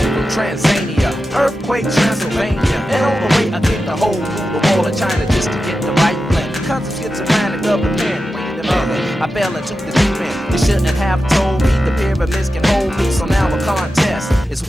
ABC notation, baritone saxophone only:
X:1
M:4/4
L:1/16
Q:"Swing 16ths" 1/4=83
K:Cdor
V:1 name="Baritone saxophone" clef=bass
C,,3 z3 D,, D,, z E,, E,,2 z2 G,,2 | _A,,3 z3 B,, B,,4 z3 C,,2 | _D,,3 z3 E,, E,, F,, E,, z F,, E,,2 =B,, z | C,,3 z3 D,, D,,4 z3 =B,,2 |
C,,3 z3 D,, D,, z E,, E,,2 z2 G,,2 |]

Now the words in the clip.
from Transania, earthquake Transylvania, and all the way I kick the hole through the wall of China just to get the right blend. Cause I'm schizophrenic of the pen. Wait a minute, I fell into the deep end. You shouldn't have told me the pyramids can hold me. So now the contest is